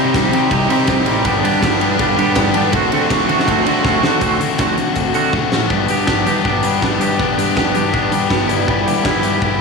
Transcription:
Already playing: fingered electric bass C3, clean electric guitar C3 G3 C4 D#4 G4
0.14 fingered electric bass C2, clean electric guitar C3 G3 C4 D#4 G4, kick, snare, ride
0.31 fingered electric bass C3, clean electric guitar C3 G3 C4 D#4 G4, ride
0.51 fingered electric bass C2, clean electric guitar C3 G3 C4 D#4 G4, kick, ride
0.68 clean electric guitar C3 G3 C4 D#4 G4, fingered electric bass C3, ride
0.87 fingered electric bass C2, clean electric guitar C3 G3 C4 D#4 G4, kick, snare, ride
1.06 fingered electric bass A1, clean electric guitar C3 G3 C4 D#4 G4, ride
1.25 fingered electric bass G1, clean electric guitar G2 D3 G3 B3 D4 G4, kick, ride
1.42 clean electric guitar G2 D3 G3 B3 D4 G4, fingered electric bass G2, ride
1.61 fingered electric bass G1, clean electric guitar G2 D3 G3 B3 D4 G4, kick, snare, ride
1.80 fingered electric bass G2, clean electric guitar G2 D3 G3 B3 D4 G4, ride
1.99 fingered electric bass G1, clean electric guitar G2 D3 G3 B3 D4 G4, kick, ride
2.18 clean electric guitar G2 D3 G3 B3 D4 G4, fingered electric bass G2, ride
2.35 fingered electric bass G1, clean electric guitar G2 D3 G3 B3 D4, kick, snare, ride
2.39 clean electric guitar G4
2.54 fingered electric bass G2, clean electric guitar G2 D3 G3 B3 D4 G4, ride
2.73 fingered electric bass D2, clean electric guitar D3 A3 C4 F#4, kick, ride
2.92 fingered electric bass D3, clean electric guitar D3 A3 C4 F#4, ride
3.10 fingered electric bass D2, clean electric guitar D3 A3 C4 F#4, kick, snare, ride
3.29 fingered electric bass D3, clean electric guitar D3 A3 C4 F#4, ride
3.39 snare
3.44 fingered electric bass D2, overdriven electric guitar A3 C4 F#4, kick
3.48 clean electric guitar D3 A3 C4 F#4, ride
3.64 fingered electric bass D3, clean electric guitar D3 A3, overdriven electric guitar C4 F#4, ride
3.68 clean electric guitar C4 F#4
3.84 fingered electric bass D2, clean electric guitar D3 A3 C4 F#4, kick, snare
4.02 fingered electric bass D3, clean electric guitar D3 A3 C4 F#4, snare
4.21 fingered electric bass D2, clean electric guitar D3 A3 C4 F#4, kick, closed hi-hat
4.39 fingered electric bass D3, overdriven electric guitar C4 F#4, closed hi-hat
4.59 fingered electric bass D2, clean electric guitar D3 A3 C4 F#4, kick, snare, closed hi-hat
4.77 fingered electric bass D3, muted clean electric guitar stroke, closed hi-hat
4.96 fingered electric bass D2, muted clean electric guitar stroke, kick, closed hi-hat
5.14 fingered electric bass D3, clean electric guitar D3 A3 C4 F#4, closed hi-hat
5.33 fingered electric bass D2, overdriven electric guitar A3 C4 F#4, kick
5.50 fingered electric bass A1, overdriven electric guitar C4 F#4, muted clean electric guitar stroke, snare
5.68 fingered electric bass G1, overdriven electric guitar B3 D4 G4, kick
5.72 clean electric guitar G2
5.88 fingered electric bass G2, clean electric guitar G4, closed hi-hat
6.05 fingered electric bass G1, overdriven electric guitar B3 G4, clean electric guitar D4, kick, snare
6.26 fingered electric bass G2, overdriven electric guitar D4, clean electric guitar G4, closed hi-hat
6.45 fingered electric bass G1, overdriven electric guitar B3 G4, clean electric guitar D4, kick
6.63 fingered electric bass G2, clean electric guitar G3, closed hi-hat
6.82 fingered electric bass G1, clean electric guitar B3, overdriven electric guitar D4 G4, kick, snare
7.00 fingered electric bass G2, overdriven electric guitar D4, clean electric guitar G4, closed hi-hat
7.18 fingered electric bass G1, clean electric guitar G2, overdriven electric guitar B3 D4 G4, kick
7.38 fingered electric bass G2, clean electric guitar G4, closed hi-hat
7.55 fingered electric bass G1, overdriven electric guitar B3 G4, clean electric guitar D4, kick, snare
7.75 fingered electric bass G2, overdriven electric guitar D4, clean electric guitar G4, closed hi-hat
7.93 fingered electric bass G1, overdriven electric guitar B3 G4, clean electric guitar D4, kick
8.11 fingered electric bass G2, clean electric guitar G3, closed hi-hat
8.29 fingered electric bass G1, clean electric guitar B3, overdriven electric guitar D4 G4, kick, snare
8.48 fingered electric bass G1, overdriven electric guitar E3 B3 E4 G4, clean electric guitar G3, closed hi-hat
8.66 fingered electric bass G1, overdriven electric guitar E3 B3 E4 G4, clean electric guitar G3, kick
8.86 fingered electric bass G2, clean electric guitar G4, closed hi-hat
9.03 fingered electric bass G1, overdriven electric guitar E3 B3 G4, clean electric guitar E4, kick, snare
9.23 fingered electric bass G2, overdriven electric guitar B3 E4, clean electric guitar G4, closed hi-hat
9.40 fingered electric bass G1, overdriven electric guitar E3 B3 G4, clean electric guitar E4, kick

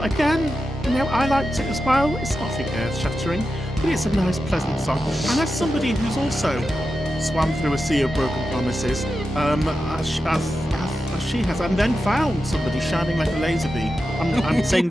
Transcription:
0.11 picked electric bass C1, distorted electric guitar C2, kick, ride
0.47 ride
0.84 picked electric bass D#1, distorted electric guitar D#2, lead electric guitar D#5, kick, ride
1.21 ride
1.57 lead electric guitar F5, kick, snare, ride
1.94 ride
2.30 picked electric bass C1, distorted electric guitar C2, lead electric guitar D#5, kick, ride
2.67 lead electric guitar C5, ride
3.04 kick, ride
3.41 ride
3.77 picked electric bass D#1, distorted electric guitar D#2, kick, ride
4.13 picked electric bass D#1, distorted electric guitar D#2, kick, ride
4.50 picked electric bass C1, distorted electric guitar C2, kick
4.68 high tom
4.86 picked electric bass D#1, distorted electric guitar D#2
5.06 snare
5.23 picked electric bass C1, distorted electric guitar C2, snare
5.61 snare
5.79 snare
5.96 picked electric bass C1, distorted electric guitar C2, kick, ride, splash
6.32 ride
6.63 lead electric guitar C5
6.69 picked electric bass D#1, distorted electric guitar D#2, lead electric guitar D#5, kick, ride
7.06 ride
7.41 lead electric guitar F5, kick, snare, ride
7.79 ride
7.97 lead electric guitar D#5
8.14 picked electric bass C1, distorted electric guitar C2, lead electric guitar D#5, kick, ride
8.52 lead electric guitar C5, ride
8.88 kick, ride
9.25 ride
9.62 picked electric bass D#1, distorted electric guitar D#2, kick, ride
9.98 ride
10.34 snare, ride
10.71 picked electric bass C1, distorted electric guitar C2, kick, ride
11.07 ride
11.44 picked electric bass F1, distorted electric guitar F2, kick, ride
11.80 picked electric bass C1, distorted electric guitar C2, kick, ride
12.17 ride
12.53 picked electric bass D#1, distorted electric guitar D#2, lead electric guitar D#5, kick, ride
12.89 ride
13.25 lead electric guitar F5, kick, snare, ride
13.62 lead electric guitar G5, ride
13.97 picked electric bass C1, distorted electric guitar C2, lead electric guitar F5, kick, ride
14.34 lead electric guitar D#5, ride
14.70 kick, ride

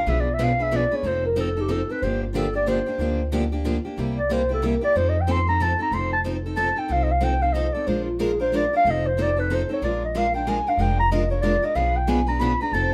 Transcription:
Already playing: clarinet F5
0.06 upright bass B1, steel-string acoustic guitar B2 F3 B3 D4 G#4 B4, clarinet E5
0.20 clarinet D5
0.34 clarinet E5
0.39 steel-string acoustic guitar B2 F3 B3 D4 G#4 B4
0.43 clarinet F5
0.59 steel-string acoustic guitar B3 D4 G#4 B4, clarinet E5
0.71 steel-string acoustic guitar B2 F3 B3 D4 G#4 B4
0.76 clarinet D5
0.91 steel-string acoustic guitar B3 D4 G#4 B4, clarinet C#5
1.03 upright bass F1, steel-string acoustic guitar F3 C4 D#4 A4
1.07 clarinet C5
1.26 clarinet A#4
1.36 steel-string acoustic guitar F3 C4 D#4 A4, clarinet A4
1.57 steel-string acoustic guitar C4 D#4 A4
1.61 clarinet G4
1.68 steel-string acoustic guitar F3 C4 D#4 A4, clarinet A4
1.89 steel-string acoustic guitar C4 D#4 A4, clarinet B4
2.02 upright bass G1, steel-string acoustic guitar D3 F3 A#3 D4 G4, clarinet C5
2.24 clarinet F4
2.35 steel-string acoustic guitar D3 F3 A#3 D4 G4, clarinet A4
2.53 steel-string acoustic guitar A#3 D4 G4, clarinet D5
2.67 steel-string acoustic guitar D3 F3 A#3 D4 G4, clarinet C5
2.86 steel-string acoustic guitar A#3 D4 G4
2.98 upright bass D2, steel-string acoustic guitar D3 F3 A#3 D4 G4
3.32 steel-string acoustic guitar D3 F3 A#3 D4 G4
3.52 steel-string acoustic guitar A#3 D4 G4
3.64 steel-string acoustic guitar D3 F3 A#3 D4 G4
3.85 steel-string acoustic guitar A#3 D4 G4
3.97 upright bass C2, steel-string acoustic guitar C3 G3 A#3 E4 G4
4.18 clarinet D5
4.30 steel-string acoustic guitar C3 G3 A#3 E4 G4, clarinet C5
4.49 steel-string acoustic guitar A#3 E4 G4
4.53 clarinet A4
4.62 steel-string acoustic guitar C3 G3 A#3 E4 G4
4.66 clarinet A#4
4.81 steel-string acoustic guitar A#3 E4 G4, clarinet D5
4.96 upright bass F2, steel-string acoustic guitar F3 C4 D#4 A4, clarinet C5
5.09 clarinet D#5
5.21 clarinet G5
5.27 steel-string acoustic guitar F3 C4 D#4 A4
5.31 clarinet C6
5.47 steel-string acoustic guitar C4 D#4 A4, clarinet A#5
5.60 steel-string acoustic guitar F3 C4 D#4 A4, clarinet A5
5.79 steel-string acoustic guitar C4 D#4 A4, clarinet A#5
5.91 upright bass F1, steel-string acoustic guitar F3 C4 D#4 A4, clarinet C6
6.13 clarinet A5
6.25 steel-string acoustic guitar F3 C4 D#4 A4
6.46 steel-string acoustic guitar C4 D#4 A4
6.56 steel-string acoustic guitar F3 C4 D#4 A4, clarinet A5
6.76 steel-string acoustic guitar C4 D#4 A4, clarinet G5
6.88 upright bass C2, steel-string acoustic guitar F3 C4 D#4 A4, clarinet F5
7.03 clarinet D#5
7.11 clarinet F5
7.21 steel-string acoustic guitar F3 C4 D#4 A4, clarinet G5
7.42 steel-string acoustic guitar C4 D#4 A4, clarinet F5
7.53 steel-string acoustic guitar F3 C4 D#4 A4, clarinet D#5
7.73 steel-string acoustic guitar C4 D#4 A4, clarinet D5
7.87 upright bass A#1, steel-string acoustic guitar F3 G#3 D4 F4 A#4, clarinet C5
8.05 clarinet F4
8.19 steel-string acoustic guitar F3 G#3 D4 F4 A#4, clarinet G#4
8.40 steel-string acoustic guitar D4 F4 A#4, clarinet C5
8.53 steel-string acoustic guitar F3 G#3 D4 F4 A#4, clarinet D5
8.73 steel-string acoustic guitar D4 F4 A#4, clarinet F5
8.85 upright bass F1, steel-string acoustic guitar F3 C4 D#4 A4
8.91 clarinet D#5
9.06 clarinet C5
9.18 steel-string acoustic guitar F3 C4 D#4 A4
9.22 clarinet D5
9.37 steel-string acoustic guitar C4 D#4 A4, clarinet B4
9.50 steel-string acoustic guitar F3 C4 D#4 A4, clarinet C5
9.69 steel-string acoustic guitar C4 D#4 A4
9.73 clarinet C#5
9.82 upright bass A#1, steel-string acoustic guitar F3 G#3 D4 F4 A#4, clarinet D5
10.05 clarinet D#5
10.15 steel-string acoustic guitar F3 G#3 D4 F4 A#4, clarinet F5
10.34 steel-string acoustic guitar D4 F4 A#4, clarinet G5
10.47 steel-string acoustic guitar F3 G#3 D4 F4 A#4, clarinet G#5
10.67 steel-string acoustic guitar D4 F4 A#4, clarinet F5
10.77 upright bass F1, steel-string acoustic guitar F3 G#3 D4 F4 A#4, clarinet G5
10.99 clarinet A#5
11.11 steel-string acoustic guitar F3 G#3 D4 F4 A#4, clarinet D#5
11.30 steel-string acoustic guitar D4 F4 A#4, clarinet C#5
11.41 steel-string acoustic guitar F3 G#3 D4 F4 A#4, clarinet D5
11.62 steel-string acoustic guitar D4 F4 A#4, clarinet D#5
11.75 upright bass B1, steel-string acoustic guitar B2 F3 B3 D4 G#4 B4, clarinet F5
11.96 clarinet G5
12.07 steel-string acoustic guitar B2 F3 B3 D4 G#4 B4, clarinet G#5
12.27 steel-string acoustic guitar B3 D4 G#4 B4, clarinet A#5
12.40 steel-string acoustic guitar B2 F3 B3 D4 G#4 B4, clarinet B5
12.61 steel-string acoustic guitar B3 D4 G#4 B4, clarinet A#5
12.72 upright bass F1, steel-string acoustic guitar F3 C4 D#4 A4, clarinet A5

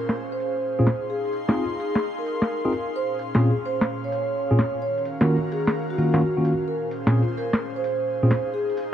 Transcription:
Already playing: analog synth pad A#2 C#4 G#4 C5 F5, vibraphone A#4
0.09 snare
0.32 vibraphone C5
0.40 open hi-hat
0.79 tine electric piano A#2 C4 C#4 F4 G#4
0.87 analog synth pad D#4 C6, snare, open hi-hat
1.10 vibraphone G#4
1.25 open hi-hat
1.33 open hi-hat
1.49 tine electric piano C4 D#4 F4 G#4, vibraphone F4, snare
1.80 vibraphone G#4, open hi-hat
1.95 snare
2.18 vibraphone A#4
2.26 open hi-hat
2.42 snare
2.65 tine electric piano C4 D#4 F4 G#4
2.73 open hi-hat
2.96 analog synth pad A#2 C#4, vibraphone C5
3.19 open hi-hat
3.35 tine electric piano A#2 C4 C#4 F4 G#4, vibraphone G#4, snare
3.65 vibraphone C5, open hi-hat
3.81 snare
4.04 vibraphone C#5
4.12 open hi-hat
4.51 tine electric piano A#2 C4 C#4 F4 G#4
4.59 snare, open hi-hat
4.82 analog synth pad D#3 F#4 A#4, vibraphone C#5
4.98 open hi-hat
5.05 open hi-hat
5.21 tine electric piano D#3 A#3 C#4 F4 F#4, vibraphone A#4, snare
5.52 vibraphone G#4, open hi-hat
5.67 snare
5.90 vibraphone F#4
5.98 tine electric piano D#3 A#3 C#4 F4 F#4, open hi-hat
6.14 tine electric piano D#3 A#3 C#4 F4 F#4, snare
6.37 tine electric piano D#3 A#3 C#4 F4 F#4
6.45 open hi-hat
6.68 analog synth pad A#2 G#4 C5, vibraphone A#4
6.91 open hi-hat
7.07 tine electric piano A#2 C4 C#4 F4 G#4, vibraphone F4, snare
7.37 vibraphone A#4, open hi-hat
7.53 snare
7.76 vibraphone C5
7.84 open hi-hat
8.23 tine electric piano A#2 C4 C#4 F4 G#4
8.31 analog synth pad D#4 C5, snare, open hi-hat
8.54 vibraphone G#4
8.70 open hi-hat
8.77 open hi-hat

